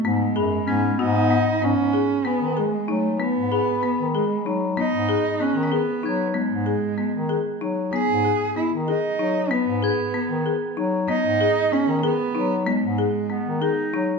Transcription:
X:1
M:5/8
L:1/16
Q:1/4=95
K:G#m
V:1 name="Glockenspiel"
e'2 b8- | b2 z2 g6- | g2 b8- | b4 f' b'3 g'2- |
g'8- g'2 | b'8- b'2- | b'2 g'8- | g'4 b'6- |
b'6 z4 |]
V:2 name="Marimba"
B,2 G2 B,2 F2 B,2 | B,2 G2 B,2 G2 D2 | B,2 G2 B,2 G2 D2 | B,2 G2 B,2 G2 D2 |
B,2 G2 B,2 G2 D2 | B,2 G2 B,2 G2 D2 | B,2 G2 B,2 G2 D2 | B,2 G2 B,2 G2 D2 |
B,2 G2 B,2 G2 D2 |]
V:3 name="Cello"
G,6 D4 | C4 B,2 G,2 =A,2 | B,6 G,3 z | D4 C2 B,4 |
G,8 z2 | G4 E2 D4 | B,8 z2 | D4 C2 B,4 |
G,8 z2 |]
V:4 name="Clarinet"
z4 C2 B, B,3 | z8 z2 | z8 z2 | z8 z2 |
z8 z2 | z8 z2 | z8 z2 | z8 z2 |
z4 B,2 D4 |]
V:5 name="Bass clarinet" clef=bass
G,,2 F,,2 G,,2 G,,4 | G,, G,,2 z2 D,2 z F,2- | F, G,,2 z2 D,2 z F,2- | F, G,,2 z2 D,2 z F,2- |
F, G,,2 z2 D,2 z F,2- | F, G,,2 z2 D,2 z F,2- | F, G,,2 z2 D,2 z F,2- | F, G,,2 z2 D,2 z F,2- |
F, G,,2 z2 D,2 z F,2 |]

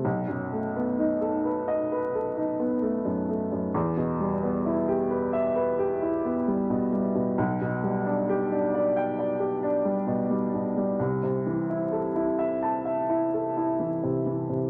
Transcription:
X:1
M:4/4
L:1/16
Q:1/4=65
K:Bphr
V:1 name="Upright piano"
B,,, F,, A, B, ^D A B ^d B A D B, A, F,, A, F,, | E,, B,, G, B, E G B e B G E B, G, B,, G, B,, | [K:G] B,,, B,, G, D G D d g d G D G, B,, G, B,, G, | C,, C, E, E A E e a e E A E E, C, E, C, |]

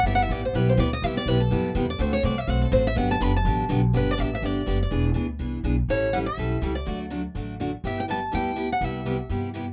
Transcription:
X:1
M:4/4
L:1/8
Q:"Swing" 1/4=246
K:G
V:1 name="Steel-string acoustic guitar"
(3e f e d c B c d _e | e d B A3 z d | c ^c d e f A =c e | f a b a3 z2 |
B d e e d3 d- | d z6 z | ^c2 f e4 d- | d z6 z |
e g a2 g3 f | e4 z4 |]
V:2 name="Steel-string acoustic guitar"
[G,B,EG] z [G,B,EG] z [G,B,EG] z [G,B,EG] z | [C,G,B,EG] z [C,G,B,EG] z [C,G,B,EG] z [C,G,B,EG] z | [D,A,CFA] z [D,A,CFA] z [D,A,CFA] z [D,A,CFA] z | [D,F,B,DG] z [D,F,B,DG] z [D,F,B,DG] z [D,F,B,DG] z |
[D,F,B,DG] z [D,F,B,DG] z [D,F,B,DG] z [D,F,B,DG] z | [E,B,D^G] z [E,B,DG] z [E,B,DG] z [E,B,DG] z | [E,G,^CEA] z [E,G,CEA] z [E,G,CEA] z [E,G,CEA] z | [D,F,A,DF] z [D,F,A,DF] z [D,F,A,DF] z [D,F,A,DF] z |
[G,B,EG] z [G,B,EG] z [G,B,EG] z [G,B,EG] z | [C,G,B,EG] z [C,G,B,EG] z [C,G,B,EG] z [C,G,B,EG] z |]
V:3 name="Upright bass" clef=bass
G,,,2 A,,,2 B,,,2 D,,2 | C,,2 B,,,2 F,,2 E,,2 | D,,2 C,,2 B,,,2 A,,,2 | G,,,2 F,,,2 A,,,2 B,,,2 |
G,,,2 A,,,2 G,,,2 F,,,2 | E,,,2 D,,2 C,,2 B,,,2 | A,,,4 B,,,2 ^C,,2 | D,,4 A,,,4 |
G,,,4 D,,4 | C,,4 G,,4 |]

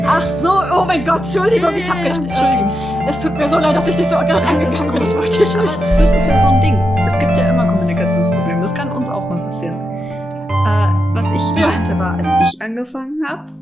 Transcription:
X:1
M:6/8
L:1/16
Q:3/8=58
K:Dm
V:1 name="Harp"
[def]12 | g4 f2 e f d e d2 | c3 B A2 c3 d e f | g4 f d e4 d2 |
c12 | c'4 b2 _a4 g a |]
V:2 name="Harp" clef=bass
[D,,F,A,D]2 G,2 F,2 G,2 F,2 G,2 | D,,2 A,2 F,2 G,2 F,2 A,2 | F,,2 A,2 F,2 G,2 F,2 A,2 | G,,2 A,2 F,2 G,2 F,2 A,2 |
C,2 D2 G,2 A,2 G,2 D2 | G,,2 F,2 [A,D]2 F,,2 F,2 [C_E]2 |]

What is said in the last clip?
Ach so, oh mein Gott, Entschuldigung. ich habe gedacht, okay. es tut mir so leid, dass ich dich so gerade angegangen bin. Das wollte ich nicht. Aber das ist ja so ein Ding. Es gibt ja immer Kommunikationsprobleme. Das kann uns auch mal passieren. Äh, was ich meinte war, als ich angefangen habe,